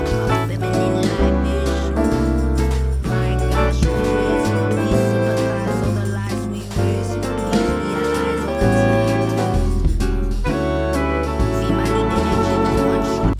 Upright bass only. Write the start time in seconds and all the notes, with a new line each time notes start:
0.11 A2
0.27 A1
1.19 C#2
2.12 C2
3.05 B1
3.97 F#1
4.44 G#1
4.91 A1
5.83 G#1
6.76 G1
7.67 D2
8.61 A1
9.54 E1
10.46 D2
11.39 A1
12.15 D#2
12.32 F#1
13.08 muted upright bass stroke
13.23 A1